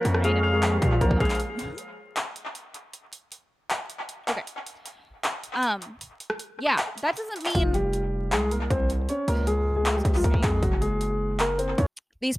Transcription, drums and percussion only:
0.05 closed hi-hat medium
0.14 cross-stick loud
0.24 closed hi-hat medium
0.63 clap loud
0.63 closed hi-hat medium
0.82 kick loud
0.82 closed hi-hat medium
1.01 kick loud
1.01 closed hi-hat medium
1.11 kick loud
1.20 kick loud
1.20 closed hi-hat soft
1.25 closed hi-hat medium
1.30 clap medium
1.30 closed hi-hat medium
1.35 closed hi-hat medium
1.40 closed hi-hat medium
1.59 closed hi-hat medium
1.78 closed hi-hat medium
2.16 clap loud
2.16 closed hi-hat medium
2.36 closed hi-hat medium
2.55 closed hi-hat medium
2.74 closed hi-hat medium
2.93 closed hi-hat medium
3.13 closed hi-hat medium
3.32 closed hi-hat medium
3.70 clap loud
3.70 closed hi-hat medium
3.90 closed hi-hat medium
4.09 closed hi-hat medium
4.28 clap medium
4.28 closed hi-hat medium
4.47 closed hi-hat medium
4.66 closed hi-hat medium
4.85 closed hi-hat medium
5.24 clap loud
5.24 closed hi-hat medium
5.44 closed hi-hat medium
5.63 closed hi-hat medium
5.82 closed hi-hat medium
6.01 closed hi-hat medium
6.20 closed hi-hat medium
6.30 cross-stick loud
6.39 closed hi-hat medium
6.78 clap loud
6.78 closed hi-hat medium
6.98 closed hi-hat medium
7.17 closed hi-hat medium
7.36 closed hi-hat soft
7.41 closed hi-hat medium
7.45 clap medium
7.45 closed hi-hat medium
7.50 closed hi-hat medium
7.55 kick loud
7.55 closed hi-hat medium
7.74 closed hi-hat medium
7.93 closed hi-hat medium
8.32 clap loud
8.32 closed hi-hat medium
8.51 closed hi-hat medium
8.70 kick loud
8.70 closed hi-hat medium
8.90 closed hi-hat medium
9.09 closed hi-hat medium
9.28 closed hi-hat medium
9.47 closed hi-hat medium
9.86 clap loud
9.86 closed hi-hat medium
10.05 kick medium
10.05 closed hi-hat medium
10.24 kick medium
10.24 closed hi-hat medium
10.34 kick loud
10.43 kick loud
10.43 clap loud
10.43 closed hi-hat medium
10.63 kick loud
10.63 closed hi-hat medium
10.82 closed hi-hat medium
11.01 closed hi-hat medium
11.39 clap loud
11.39 closed hi-hat medium
11.59 closed hi-hat medium
11.78 kick loud
11.78 closed hi-hat medium

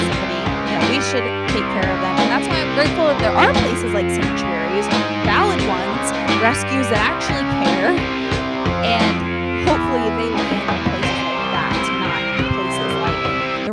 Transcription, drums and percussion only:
0.12 kick loud
0.12 closed hi-hat medium
0.46 kick loud
0.65 snare soft
0.81 snare loud
0.81 closed hi-hat medium
1.48 kick loud
1.48 closed hi-hat medium
1.83 kick loud
2.17 snare loud
2.17 closed hi-hat medium
2.51 kick medium
2.85 kick loud
2.85 closed hi-hat medium
3.19 kick loud
3.38 snare soft
3.54 snare loud
3.54 closed hi-hat medium
4.22 kick loud
4.22 closed hi-hat medium
4.91 snare loud
4.91 closed hi-hat medium
5.25 kick loud
5.59 kick loud
5.59 closed hi-hat medium
6.12 snare soft
6.27 snare loud
6.27 closed hi-hat medium
6.95 kick loud
6.95 closed hi-hat medium
7.29 kick loud
7.64 snare loud
7.64 closed hi-hat medium
7.97 kick loud
8.32 kick loud
8.32 closed hi-hat medium
8.66 kick loud
8.84 snare soft
8.99 snare loud
8.99 closed hi-hat medium
9.67 kick loud
9.67 closed hi-hat medium
10.36 snare medium
10.51 high tom medium
10.68 mid tom medium
10.85 floor tom medium
11.03 kick loud
11.03 floor tom medium
11.03 crash medium
11.54 floor tom medium
11.71 kick loud
11.71 snare medium
12.04 floor tom medium
12.38 kick loud
12.38 floor tom medium
12.90 floor tom medium
13.07 kick loud
13.25 floor tom medium

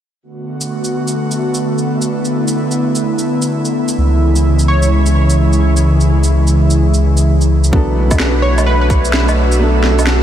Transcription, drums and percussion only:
0.61 shaker medium
0.84 shaker soft
1.08 shaker soft
1.31 shaker soft
1.55 shaker medium
1.78 shaker soft
2.02 shaker medium
2.25 shaker soft
2.48 shaker medium
2.71 shaker soft
2.95 shaker medium
3.19 shaker soft
3.42 shaker medium
3.65 shaker soft
3.88 shaker medium
4.36 shaker medium
4.59 shaker soft
4.83 shaker medium
5.06 shaker soft
5.30 shaker medium
5.53 shaker soft
5.77 shaker medium
6.00 shaker soft
6.24 shaker soft
6.47 shaker soft
6.70 shaker soft
6.94 shaker soft
7.17 shaker medium
7.41 shaker soft
7.64 shaker soft
7.73 kick loud
8.11 kick medium
8.11 low woodblock soft
8.11 shaker medium
8.20 snare loud
8.58 low woodblock medium
8.58 shaker medium
8.90 kick loud
8.90 shaker soft
9.05 shaker medium
9.13 snare loud
9.29 low woodblock medium
9.29 shaker soft
9.52 shaker medium
9.84 snare medium
9.99 low woodblock soft
9.99 shaker medium
10.07 snare loud

